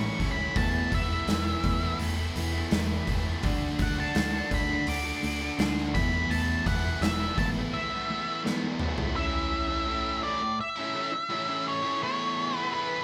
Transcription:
Already playing: overdriven electric guitar A2 E3 A3 C#4 E4, lead electric guitar C#6
0.18 picked electric bass D2, clean electric guitar A2, overdriven electric guitar E3 A3 C#4 E4, kick, open hi-hat
0.32 lead electric guitar B5
0.36 overdriven electric guitar A3 C#4 E4
0.53 picked electric bass E1, overdriven electric guitar E3 A3 B3 E4, lead electric guitar A5, kick, open hi-hat
0.90 picked electric bass E1, overdriven electric guitar E3 A3 B3 E4, kick, open hi-hat
0.94 lead electric guitar E5
1.09 overdriven electric guitar A3 B3 E4
1.27 picked electric bass E1, overdriven electric guitar E3 A3 B3 E4, snare, open hi-hat
1.45 overdriven electric guitar A3 B3 E4
1.64 picked electric bass E1, clean electric guitar E3 A3 B3, kick, open hi-hat
1.81 overdriven electric guitar A3 B3 E4
2.00 picked electric bass E1, clean electric guitar E3 A3, open hi-hat
2.17 overdriven electric guitar A3 B3 E4
2.35 picked electric bass E1, overdriven electric guitar E3 A3 B3 E4, open hi-hat
2.53 overdriven electric guitar A3 B3 E4
2.70 picked electric bass E1, overdriven electric guitar E3 A3 B3 E4, snare, open hi-hat
3.06 picked electric bass E1, overdriven electric guitar E3 A3 B3 E4, kick, open hi-hat
3.24 overdriven electric guitar A3 B3 E4
3.41 picked electric bass D2, overdriven electric guitar D3 A3 D4 F#4, kick, open hi-hat
3.78 picked electric bass D2, overdriven electric guitar D3 A3 D4 F#4, kick, open hi-hat
3.82 lead electric guitar F#5
3.96 overdriven electric guitar A3 D4 F#4, lead electric guitar A5
4.14 picked electric bass D2, overdriven electric guitar D3 A3 D4 F#4, snare, open hi-hat
4.32 overdriven electric guitar A3 D4 F#4
4.51 picked electric bass D2, clean electric guitar D3 A3 D4, lead electric guitar B5, kick, open hi-hat
4.68 overdriven electric guitar A3 D4 F#4
4.87 picked electric bass D2, clean electric guitar D3 A3, lead electric guitar D6, open hi-hat
5.04 overdriven electric guitar A3 D4 F#4
5.22 picked electric bass D2, overdriven electric guitar D3 A3 D4 F#4, open hi-hat
5.40 overdriven electric guitar A3 D4 F#4
5.57 picked electric bass D2, overdriven electric guitar D3 A3 D4 F#4, snare, open hi-hat
5.78 snare
5.94 picked electric bass E1, overdriven electric guitar E3 A3 B3 E4, lead electric guitar B5, kick, open hi-hat
6.12 overdriven electric guitar A3 B3 E4
6.29 picked electric bass E1, overdriven electric guitar E3 A3 B3 E4, lead electric guitar A5, open hi-hat
6.65 picked electric bass E1, overdriven electric guitar E3 A3 B3 E4, lead electric guitar F#5, kick, open hi-hat
6.84 overdriven electric guitar A3 B3 E4
7.01 picked electric bass E1, overdriven electric guitar E3 A3 B3 E4, lead electric guitar E5, snare, open hi-hat
7.20 overdriven electric guitar A3 B3 E4
7.38 picked electric bass G#1, clean electric guitar E3 A3 B3, lead electric guitar A5, kick, open hi-hat
7.54 overdriven electric guitar A3 B3 E4
7.74 clean electric guitar E3 A3, lead electric guitar E5
7.89 overdriven electric guitar A3 B3 E4
8.08 overdriven electric guitar E3 A3 B3 E4
8.25 overdriven electric guitar A3 B3 E4
8.43 overdriven electric guitar E3 A3 B3 E4, snare
8.79 overdriven electric guitar E3 A3 B3 E4, mid tom
8.98 overdriven electric guitar A3 B3 E4, floor tom
9.16 overdriven electric guitar A2 E3 A3 C#4 E4, lead electric guitar E5
9.68 overdriven electric guitar A3 C#4 E4
9.86 overdriven electric guitar A2 E3 A3 C#4 E4
10.22 overdriven electric guitar E3 A3 C#4 E4, lead electric guitar D5
10.41 muted overdriven electric guitar stroke
10.61 lead electric guitar E5
10.76 overdriven electric guitar A3 C#4 E4
10.94 overdriven electric guitar E3 A3 C#4 E4
11.12 muted overdriven electric guitar stroke
11.29 overdriven electric guitar A2 E3 A3 C#4 E4
11.47 overdriven electric guitar A3 C#4 E4
11.68 lead electric guitar C#5
11.83 overdriven electric guitar A3 C#4 E4
12.02 overdriven electric guitar E3 A3 B3 E4, lead electric guitar C#5
12.53 overdriven electric guitar A3 B3 E4
12.58 lead electric guitar B4
12.72 overdriven electric guitar E3 A3 B3 E4, lead electric guitar B4

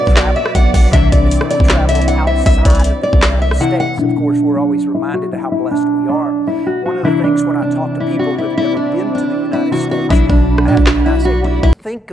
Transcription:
Already playing: synth keys B2 F#3 D4, analog synth pad B3 F#4 D5, steel-string acoustic guitar D5
0.07 808-style bass B1, kick
0.16 snare, clap, closed hi-hat
0.36 steel-string acoustic guitar E5
0.46 cross-stick
0.55 808-style bass B1, steel-string acoustic guitar F#5, kick, closed hi-hat
0.74 808-style bass B1, steel-string acoustic guitar F#5, kick, open hi-hat
0.92 808-style bass C2, synth keys C3 E3 D4, analog synth pad C4 E4, steel-string acoustic guitar E5, kick, closed hi-hat
1.12 808-style bass C2, steel-string acoustic guitar D5, kick, closed hi-hat
1.31 closed hi-hat
1.41 cross-stick
1.51 steel-string acoustic guitar D5, closed hi-hat
1.60 808-style bass C2, kick
1.69 snare, clap, closed hi-hat
1.89 steel-string acoustic guitar E5, closed hi-hat
1.95 closed hi-hat
2.02 closed hi-hat
2.08 steel-string acoustic guitar F#5, closed hi-hat
2.27 steel-string acoustic guitar E5
2.46 808-style bass C2, steel-string acoustic guitar E5, kick, closed hi-hat
2.65 808-style bass C2, steel-string acoustic guitar D5, kick, closed hi-hat
2.70 closed hi-hat
2.75 closed hi-hat
2.80 closed hi-hat
2.84 closed hi-hat
3.03 steel-string acoustic guitar D5
3.13 808-style bass C2, kick
3.22 snare, clap, closed hi-hat
3.42 steel-string acoustic guitar E5
3.51 cross-stick
3.60 synth keys C3 E3 E4, steel-string acoustic guitar F#5
3.80 steel-string acoustic guitar F#5
3.97 synth keys B2 F#3 D4, steel-string acoustic guitar E4
4.18 steel-string acoustic guitar D4
4.56 steel-string acoustic guitar D4
4.95 steel-string acoustic guitar E4
5.14 steel-string acoustic guitar F#4
5.33 steel-string acoustic guitar E4
5.52 steel-string acoustic guitar E4
5.71 steel-string acoustic guitar D4
6.09 steel-string acoustic guitar D4
6.47 steel-string acoustic guitar E4
6.67 steel-string acoustic guitar F#4
6.86 steel-string acoustic guitar F#4
7.03 synth keys C3 E3 D4, analog synth pad C4 E4 D5, steel-string acoustic guitar E4
7.24 steel-string acoustic guitar D4
7.62 steel-string acoustic guitar D4
8.00 steel-string acoustic guitar E4
8.19 steel-string acoustic guitar F#4
8.38 steel-string acoustic guitar E4
8.57 steel-string acoustic guitar E4
8.77 steel-string acoustic guitar D4
9.15 steel-string acoustic guitar D4
9.53 steel-string acoustic guitar E4
9.71 synth keys C3 E3 E4, steel-string acoustic guitar F#4
9.91 steel-string acoustic guitar F#4
10.09 808-style bass B1, synth keys B2 F#3 D4, steel-string acoustic guitar E4, analog synth pad F#4 D5 B5, kick
10.30 808-style bass B1, steel-string acoustic guitar D4, kick
10.58 cross-stick
10.68 808-style bass B2, steel-string acoustic guitar D4
10.77 808-style bass B1, kick
10.86 snare, clap
11.06 steel-string acoustic guitar E4
11.25 steel-string acoustic guitar F#4
11.44 steel-string acoustic guitar E4
11.63 808-style bass B1, steel-string acoustic guitar E4, kick

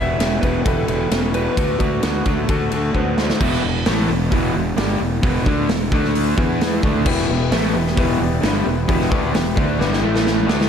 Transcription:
Already playing: fingered electric bass E1, overdriven electric guitar E2 B2, grand piano E4 G4, electric slide guitar E5
0.00 grand piano B4
0.18 fingered electric bass E1, overdriven electric guitar E2 C#3, grand piano E4 G4 B4, snare, ride
0.41 fingered electric bass E1, overdriven electric guitar E2 B2, grand piano E4 G4 B4, electric slide guitar B4, kick, ride
0.65 fingered electric bass E1, overdriven electric guitar E2 B2, grand piano E4 G4 B4, electric slide guitar A4, kick, ride
0.87 fingered electric bass E1, overdriven electric guitar E2 B2, grand piano E4 G4 B4, ride
1.11 fingered electric bass E1, overdriven electric guitar E2 C#3, grand piano E4 G4 B4, snare, ride
1.33 overdriven electric guitar E2 B2, grand piano E4 G4 B4, electric slide guitar B4, ride
1.56 fingered electric bass D2, overdriven electric guitar D3 A3, grand piano D4 F#4 A4, kick, ride
1.78 fingered electric bass D2, overdriven electric guitar D3 A3, grand piano D4 F#4 A4, electric slide guitar F#4, kick, ride
2.03 fingered electric bass D2, overdriven electric guitar D3 B3, grand piano D4 F#4 B4, snare, ride
2.25 fingered electric bass D2, overdriven electric guitar D3 A3, grand piano D4 F#4 A4, kick, ride
2.48 fingered electric bass D2, overdriven electric guitar D3 A3, grand piano D4 F#4 A4, kick, ride
2.71 fingered electric bass D2, overdriven electric guitar D3 A3, grand piano D4 F#4 A4, ride
2.94 fingered electric bass D2, overdriven electric guitar D3 B3, grand piano D4 F#4 C5, kick
3.17 overdriven electric guitar D3 A3, grand piano D4 F#4 C5, snare
3.30 snare
3.39 fingered electric bass E1, overdriven electric guitar E2 B2 E3, kick, crash
3.53 snare
3.63 fingered electric bass E1, overdriven electric guitar E2 B2
3.85 fingered electric bass A1, overdriven electric guitar A2 E3 A3, snare, open hi-hat
4.09 fingered electric bass E1, overdriven electric guitar E2 B2
4.30 fingered electric bass E1, overdriven electric guitar E2 B2 E3, kick, open hi-hat
4.54 fingered electric bass E1, overdriven electric guitar E2 B2
4.76 fingered electric bass G1, overdriven electric guitar G2 D3 G3, snare, open hi-hat
5.00 fingered electric bass E1, overdriven electric guitar E2 B2
5.22 fingered electric bass E1, overdriven electric guitar E2 B2 E3, kick, open hi-hat
5.45 fingered electric bass D2, overdriven electric guitar D3 A3 D4, kick
5.69 fingered electric bass E1, overdriven electric guitar E2 B2, snare, open hi-hat
5.92 fingered electric bass D2, overdriven electric guitar D3 A3 D4, kick
6.05 snare
6.15 open hi-hat
6.37 fingered electric bass E2, overdriven electric guitar E3 B3 E4, kick
6.61 snare, open hi-hat
6.83 fingered electric bass D2, overdriven electric guitar D3 A3 D4, kick
7.05 fingered electric bass E1, overdriven electric guitar E2 B2 E3, grand piano B3 E4 G4 B4, kick, crash
7.17 snare
7.28 fingered electric bass E1, overdriven electric guitar E2 B2, grand piano B3 E4 G4 B4
7.52 fingered electric bass A1, overdriven electric guitar A2 E3 A3, grand piano B3 E4 G4 B4, snare, open hi-hat
7.74 fingered electric bass E1, overdriven electric guitar E2 B2, grand piano B3 E4 G4 B4
7.87 snare
7.96 fingered electric bass E1, overdriven electric guitar E2 B2 E3, grand piano B3 E4 G4 B4, kick, open hi-hat
8.20 fingered electric bass E1, overdriven electric guitar E2 B2, grand piano B3 E4 G4 D5
8.41 fingered electric bass G1, overdriven electric guitar G2 D3 G3, grand piano B3 E4 G4 B4, snare, open hi-hat
8.65 fingered electric bass E1, overdriven electric guitar E2 B2, grand piano B3 E4 G4 B4
8.88 fingered electric bass E1, overdriven electric guitar E2 B2 E3, grand piano B3 E4 G4 B4, kick, open hi-hat
9.01 snare
9.10 fingered electric bass D2, overdriven electric guitar D3 A3 D4, grand piano B3 E4 G4 B4, kick
9.33 fingered electric bass E1, overdriven electric guitar E2 B2, grand piano B3 E4 G4 B4, snare, open hi-hat
9.55 fingered electric bass D2, overdriven electric guitar D3 A3 D4, grand piano B3 E4 G4 B4, kick
9.78 fingered electric bass G1, overdriven electric guitar G2 D3 G3, grand piano B3 E4 G4 B4, snare
9.93 snare
10.02 fingered electric bass A1, overdriven electric guitar A2 E3 A3, grand piano A3 E4 A4 E5
10.16 snare
10.27 snare
10.46 fingered electric bass D2, overdriven electric guitar D3 A3 D4, grand piano E4 G4 B4 E5, snare
10.61 snare

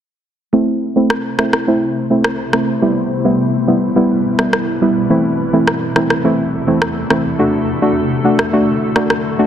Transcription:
0.53 ambient pad C3 A3 E4 C5, synth pluck A3 C4 E4
0.96 synth pluck A3 C4 E4
1.10 cross-stick
1.39 synth pluck A3 C4 E4, cross-stick
1.53 cross-stick
1.67 synth pluck A3 C4 E4
2.10 synth pluck A3 C4 E4
2.24 cross-stick
2.53 synth pluck A3 C4 E4, cross-stick
2.82 ambient pad B2 G3 B4, synth pluck G3 B3 E4
3.24 synth pluck G3 B3 E4
3.67 synth pluck G3 B3 E4
3.96 synth pluck G3 B3 E4
4.39 synth pluck G3 B3 E4, cross-stick
4.53 cross-stick
4.81 synth pluck G3 B3 E4
5.10 ambient pad E2 C3 A3 A4, synth pluck E3 A3 C4 E4
5.53 synth pluck E3 A3 C4 E4
5.68 cross-stick
5.96 synth pluck E3 A3 C4 E4, cross-stick
6.10 cross-stick
6.24 synth pluck E3 A3 C4 E4
6.67 synth pluck E3 A3 C4 E4
6.82 cross-stick
7.10 synth pluck E3 A3 C4 E4, cross-stick
7.39 ambient pad D3 F#4, synth pluck A3 D4 F#4
7.82 synth pluck A3 D4 F#4
8.24 synth pluck A3 D4 F#4
8.39 cross-stick
8.53 synth pluck A3 D4 F#4
8.96 synth pluck A3 D4 F#4, cross-stick
9.10 cross-stick
9.39 synth pluck A3 D4 F#4

